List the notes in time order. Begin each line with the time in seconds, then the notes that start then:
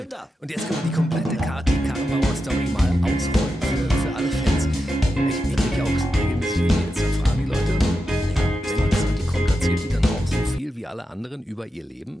0.56 snare
0.71 snare
0.83 high tom
0.98 high tom
1.12 mid tom
1.25 mid tom
1.39 floor tom
1.67 C#2 C#4 F4 C5, kick, closed hi-hat
1.81 muted clean electric guitar stroke
1.94 C#4 F4 C5, closed hi-hat
2.08 C#3 C#4 F4 C5, closed hi-hat
2.22 muted clean electric guitar stroke, kick, snare, closed hi-hat
2.36 muted clean electric guitar stroke
2.50 C#2 C#4 F4 C5, closed hi-hat
2.64 muted clean electric guitar stroke, closed hi-hat
2.77 F2, muted clean electric guitar stroke, kick, closed hi-hat
2.92 muted clean electric guitar stroke
3.05 C#2 C#4 F4 C5, closed hi-hat
3.19 C#4 F4 C5, closed hi-hat
3.34 C#3, muted clean electric guitar stroke, kick, snare, closed hi-hat
3.49 muted clean electric guitar stroke, closed hi-hat
3.62 C#2 C#4 F4 C#5, closed hi-hat
3.76 C2, muted clean electric guitar stroke, closed hi-hat
3.90 C#2 C#4 F4 C5, kick, closed hi-hat
4.18 C#4 F4 C5, closed hi-hat
4.31 C2 C#4 F4 C5, closed hi-hat
4.46 D#2 C#4 F4 C5, kick, snare, closed hi-hat
4.61 muted clean electric guitar stroke
4.73 C#2, muted clean electric guitar stroke, closed hi-hat
4.88 C#4 F4 C5, closed hi-hat
5.02 muted clean electric guitar stroke, muted fingered electric bass stroke, kick, closed hi-hat
5.16 C#3 C#4 F4 C5
5.29 C#4 F4 C5, closed hi-hat
5.44 C#2, muted clean electric guitar stroke, closed hi-hat
5.58 muted clean electric guitar stroke, kick, snare, closed hi-hat
5.72 C2 C#4 F4 C#5
5.85 F1 C#4 F4 C5, closed hi-hat
5.99 F#1, muted clean electric guitar stroke, closed hi-hat
6.13 F1 D#4 G#4 C5, kick, closed hi-hat
6.28 muted clean electric guitar stroke
6.41 D#4 G#4 C5, closed hi-hat
6.55 F2 D#4 G#4 C5, closed hi-hat
6.69 kick, snare, closed hi-hat
6.83 muted clean electric guitar stroke
6.96 G#1 D#4 G#4 C5, open hi-hat
7.10 muted clean electric guitar stroke, closed hi-hat
7.24 C2, muted clean electric guitar stroke, kick, closed hi-hat
7.38 muted clean electric guitar stroke
7.52 G#1 D#4 G#4 C5, snare, closed hi-hat
7.66 D#4 G#4 C5, closed hi-hat
7.80 F2, muted clean electric guitar stroke, kick, snare, closed hi-hat
7.94 muted clean electric guitar stroke
8.08 F1 D#4 G#4 D#5, open hi-hat
8.22 F#1, muted clean electric guitar stroke, closed hi-hat
8.36 F1 D#4 G#4 C5, kick, closed hi-hat
8.63 D#4 G#4 C5, closed hi-hat
8.76 F1 D#4 G#4 C5, kick, closed hi-hat
8.91 D#4 G#4 C5, kick, snare, closed hi-hat
9.05 muted clean electric guitar stroke, closed hi-hat
9.19 F1, muted clean electric guitar stroke, open hi-hat
9.34 D#4 G#4 C5, closed hi-hat
9.48 muted clean electric guitar stroke, muted fingered electric bass stroke, kick, closed hi-hat
9.61 F2 D#4 G#4 C5
9.77 muted clean electric guitar stroke, closed hi-hat
9.90 G#1, muted clean electric guitar stroke, closed hi-hat
10.03 kick, snare, closed hi-hat
10.17 F1, muted clean electric guitar stroke, closed hi-hat
10.31 A#1 D#4 G#4 C5, closed hi-hat
10.45 C2, muted clean electric guitar stroke, closed hi-hat